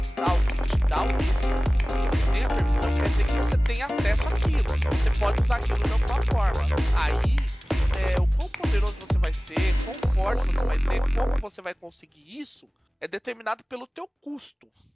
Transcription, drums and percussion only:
0.03 open hi-hat loud
0.03 shaker medium
0.17 closed hi-hat medium
0.17 shaker soft
0.26 kick loud
0.26 snare loud
0.26 closed hi-hat medium
0.26 shaker soft
0.50 finger snap medium
0.50 open hi-hat loud
0.50 shaker medium
0.64 closed hi-hat soft
0.64 shaker soft
0.68 closed hi-hat medium
0.73 kick loud
0.73 closed hi-hat medium
0.73 shaker soft
0.87 shaker soft
0.96 open hi-hat loud
0.96 shaker medium
1.10 finger snap medium
1.10 closed hi-hat soft
1.10 shaker soft
1.19 kick loud
1.19 snare loud
1.19 closed hi-hat medium
1.19 shaker soft
1.43 open hi-hat loud
1.43 shaker medium
1.57 closed hi-hat medium
1.57 shaker soft
1.66 kick loud
1.66 closed hi-hat medium
1.66 shaker soft
1.80 finger snap medium
1.80 open hi-hat medium
1.80 shaker soft
1.89 open hi-hat loud
1.89 shaker medium
2.03 closed hi-hat medium
2.03 shaker soft
2.12 kick loud
2.12 snare loud
2.12 closed hi-hat medium
2.12 shaker soft
2.36 open hi-hat loud
2.36 shaker medium
2.50 closed hi-hat soft
2.50 shaker soft
2.54 closed hi-hat medium
2.59 kick loud
2.59 closed hi-hat medium
2.59 shaker soft
2.73 shaker soft
2.82 open hi-hat loud
2.82 shaker medium
2.96 closed hi-hat medium
2.96 shaker soft
3.05 kick loud
3.05 snare loud
3.05 closed hi-hat medium
3.05 shaker soft
3.19 open hi-hat medium
3.29 open hi-hat loud
3.29 shaker medium
3.43 closed hi-hat medium
3.43 shaker soft
3.52 kick loud
3.52 closed hi-hat medium
3.52 shaker soft
3.66 finger snap medium
3.75 open hi-hat loud
3.75 shaker medium
3.89 closed hi-hat medium
3.89 shaker soft
3.98 kick loud
3.98 snare loud
3.98 closed hi-hat medium
3.98 shaker soft
4.22 finger snap medium
4.22 open hi-hat loud
4.22 shaker medium
4.36 closed hi-hat soft
4.36 shaker soft
4.40 closed hi-hat medium
4.45 kick loud
4.45 closed hi-hat medium
4.45 shaker soft
4.59 shaker soft
4.68 open hi-hat loud
4.68 shaker medium
4.82 finger snap medium
4.82 closed hi-hat medium
4.82 shaker soft
4.91 kick loud
4.91 snare loud
4.91 closed hi-hat medium
4.91 shaker soft
5.15 open hi-hat loud
5.15 shaker medium
5.29 closed hi-hat medium
5.29 shaker soft
5.38 kick loud
5.38 closed hi-hat medium
5.38 shaker soft
5.52 finger snap medium
5.52 open hi-hat medium
5.61 open hi-hat loud
5.61 shaker medium
5.75 closed hi-hat medium
5.75 shaker soft
5.84 kick loud
5.84 snare loud
5.84 closed hi-hat medium
5.84 shaker soft
6.08 open hi-hat loud
6.08 shaker medium
6.22 closed hi-hat medium
6.22 shaker soft
6.26 closed hi-hat medium
6.31 kick loud
6.31 closed hi-hat medium
6.31 shaker soft
6.45 shaker soft
6.54 open hi-hat loud
6.54 shaker medium
6.68 closed hi-hat medium
6.68 shaker soft
6.77 kick loud
6.77 snare loud
6.77 closed hi-hat medium
6.77 shaker soft
6.92 open hi-hat medium
7.01 open hi-hat loud
7.01 shaker medium
7.15 closed hi-hat medium
7.15 shaker soft
7.24 kick loud
7.24 closed hi-hat medium
7.24 shaker soft
7.38 finger snap medium
7.47 open hi-hat loud
7.47 shaker medium
7.61 closed hi-hat medium
7.61 shaker soft
7.70 kick loud
7.70 snare loud
7.70 closed hi-hat medium
7.70 shaker medium
7.94 finger snap medium
7.94 open hi-hat loud
7.94 shaker medium
8.08 closed hi-hat medium
8.08 shaker soft
8.12 closed hi-hat medium
8.17 kick loud
8.17 closed hi-hat medium
8.17 shaker soft
8.31 shaker soft
8.40 open hi-hat loud
8.40 shaker medium
8.54 finger snap medium
8.54 closed hi-hat medium
8.54 shaker soft
8.63 kick loud
8.63 snare loud
8.63 closed hi-hat medium
8.63 shaker soft
8.78 shaker soft
8.87 open hi-hat loud
8.87 shaker medium
9.01 closed hi-hat medium
9.01 shaker soft
9.10 kick loud
9.10 closed hi-hat medium
9.10 shaker soft
9.24 finger snap medium
9.24 open hi-hat medium
9.24 shaker soft
9.33 open hi-hat loud
9.33 shaker medium
9.47 closed hi-hat medium
9.47 shaker soft
9.56 kick loud
9.56 snare loud
9.56 closed hi-hat medium
9.56 shaker soft
9.80 open hi-hat loud
9.80 shaker medium
9.94 closed hi-hat medium
9.94 shaker soft
9.98 closed hi-hat medium
10.03 kick loud
10.03 crash medium

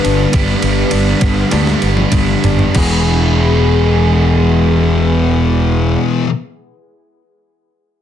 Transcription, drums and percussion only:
0.05 ride medium
0.33 kick loud
0.33 ride medium
0.62 ride medium
0.91 ride medium
1.21 kick medium
1.21 ride medium
1.51 snare medium
1.51 ride medium
1.67 snare medium
1.82 ride medium
1.97 high tom medium
2.12 kick medium
2.12 mid tom medium
2.12 ride medium
2.44 floor tom medium
2.44 ride medium
2.59 floor tom medium
2.75 kick loud
2.75 crash medium

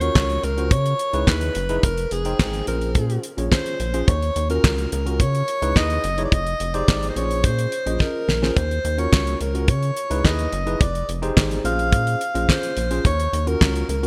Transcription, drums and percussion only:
0.01 closed hi-hat soft
0.15 kick loud
0.15 snare loud
0.15 clap medium
0.30 closed hi-hat soft
0.43 closed hi-hat medium
0.58 closed hi-hat soft
0.71 kick loud
0.71 closed hi-hat medium
0.86 closed hi-hat soft
0.99 closed hi-hat medium
1.13 closed hi-hat medium
1.27 kick medium
1.27 snare medium
1.27 clap medium
1.41 closed hi-hat soft
1.55 closed hi-hat medium
1.69 closed hi-hat soft
1.83 kick loud
1.83 closed hi-hat medium
1.97 closed hi-hat soft
2.11 closed hi-hat medium
2.25 closed hi-hat soft
2.39 kick loud
2.39 snare loud
2.39 clap medium
2.53 closed hi-hat medium
2.67 closed hi-hat medium
2.81 closed hi-hat soft
2.95 kick loud
2.95 closed hi-hat medium
3.10 closed hi-hat soft
3.23 closed hi-hat medium
3.38 closed hi-hat medium
3.52 kick medium
3.52 snare medium
3.52 clap medium
3.66 closed hi-hat soft
3.80 closed hi-hat medium
3.94 closed hi-hat soft
4.08 kick loud
4.08 closed hi-hat medium
4.22 closed hi-hat soft
4.36 closed hi-hat medium
4.50 closed hi-hat soft
4.64 kick loud
4.64 snare loud
4.64 clap medium
4.78 closed hi-hat soft
4.92 closed hi-hat medium
5.07 closed hi-hat soft
5.20 kick loud
5.20 closed hi-hat medium
5.35 closed hi-hat medium
5.48 closed hi-hat medium
5.62 closed hi-hat medium
5.76 kick medium
5.76 snare medium
5.76 clap medium
5.90 closed hi-hat soft
6.04 closed hi-hat medium
6.18 closed hi-hat medium
6.32 kick loud
6.32 closed hi-hat medium
6.47 closed hi-hat soft
6.60 closed hi-hat medium
6.74 closed hi-hat soft
6.88 kick loud
6.88 snare loud
6.88 clap medium
7.03 closed hi-hat soft
7.16 closed hi-hat medium
7.31 closed hi-hat soft
7.44 kick loud
7.44 closed hi-hat medium
7.59 closed hi-hat medium
7.72 closed hi-hat medium
7.87 closed hi-hat medium
8.00 kick medium
8.00 snare soft
8.29 snare medium
8.43 snare medium
8.57 kick loud
8.57 closed hi-hat medium
8.71 closed hi-hat soft
8.85 closed hi-hat medium
8.98 closed hi-hat soft
9.13 kick loud
9.13 snare loud
9.13 clap loud
9.27 closed hi-hat soft
9.41 closed hi-hat medium
9.55 closed hi-hat medium
9.68 kick loud
9.68 closed hi-hat medium
9.83 closed hi-hat soft
9.97 closed hi-hat medium
10.11 closed hi-hat medium
10.25 kick medium
10.25 snare medium
10.25 clap medium
10.39 closed hi-hat soft
10.53 closed hi-hat medium
10.67 closed hi-hat soft
10.81 kick loud
10.81 closed hi-hat medium
10.95 closed hi-hat soft
11.09 closed hi-hat medium
11.23 closed hi-hat soft
11.37 kick loud
11.37 snare loud
11.37 clap medium
11.51 closed hi-hat soft
11.65 closed hi-hat medium
11.79 closed hi-hat soft
11.92 kick loud
11.92 closed hi-hat medium
12.07 closed hi-hat medium
12.21 closed hi-hat medium
12.35 closed hi-hat medium
12.49 kick medium
12.49 snare medium
12.49 clap medium
12.63 closed hi-hat soft
12.77 closed hi-hat medium
12.91 closed hi-hat medium
13.05 kick loud
13.05 closed hi-hat medium
13.20 closed hi-hat soft
13.33 closed hi-hat medium
13.47 closed hi-hat soft
13.61 kick loud
13.61 snare loud
13.61 clap medium
13.76 closed hi-hat soft
13.89 closed hi-hat medium
14.03 closed hi-hat soft

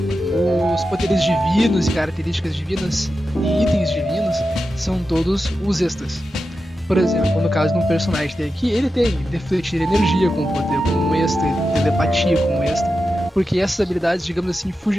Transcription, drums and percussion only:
0.10 brush sweep soft
0.10 snare soft
0.99 snare medium
0.99 hi-hat pedal soft
1.58 snare soft
1.88 brush sweep soft
1.88 snare soft
2.77 snare soft
2.77 hi-hat pedal soft
3.66 brush sweep medium
3.66 snare soft
4.56 snare medium
4.56 hi-hat pedal soft
5.15 snare soft
5.45 brush sweep soft
5.45 snare soft
6.35 snare medium
6.35 hi-hat pedal soft
7.24 brush sweep soft
7.24 snare soft
8.13 snare medium
8.13 hi-hat pedal medium
8.74 snare soft
9.04 brush sweep soft
9.04 snare soft
9.94 snare medium
9.94 hi-hat pedal soft
10.54 snare soft
10.85 brush sweep soft
10.85 snare soft
11.45 kick soft
11.75 snare medium
11.75 hi-hat pedal soft
12.36 snare soft
12.66 brush sweep soft
12.66 snare soft

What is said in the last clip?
Uhum. Os poderes divinos e características divinas e itens divinos são todos os extras. Por exemplo, no caso de um personagem tem aqui, ele tem defletir energia com poder, com um extra, ele tem telepatia com um extra porque essas habilidades, digamos assim,